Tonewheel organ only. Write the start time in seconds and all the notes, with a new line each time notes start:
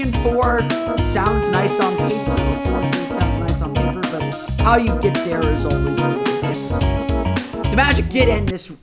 0.15 C#3 G#3
0.32 D#4 F4
0.42 A#3 B3 D#4 F4
0.88 A#3 B3 D#4 F4
1.16 C#3 G#3
1.27 D#4 F4
1.43 C#3 G#3
1.54 A#3 B3 D#4 F4
1.99 A#3 B3 D#4 F4
2.10 C#3 G#3
2.27 A#3 B3 D#4 F4
2.38 C#3 G#3
2.54 D#4 F4
2.65 A#3 B3 D#4 F4
3.10 A#3 B3 D#4 F4
3.38 C#3 G#3
3.49 D#4 F4
3.66 C#3 G#3
3.76 A#3 B3 D#4 F4
4.04 D#4 F4
4.22 C#3 G#3
4.32 D#4 F4
4.60 C#3 G#3
4.76 D#4 F4
4.87 A#3 B3 D#4 F4
5.31 A#3 B3 D#4 F4
5.59 C#3 G#3
5.70 D#4 F4
5.87 C#3 G#3
5.98 A#3 B3 D#4 F4
6.42 A#3 B3 D#4 F4
6.53 C#3 G#3
6.70 A#3 B3 D#4 F4
6.81 F#3
6.98 A#3 E4
7.09 G#3 A#3 E4
7.53 G#3 A#3 E4
7.82 F#3
7.93 A#3 E4
8.10 F#3
8.20 G#3 A#3 E4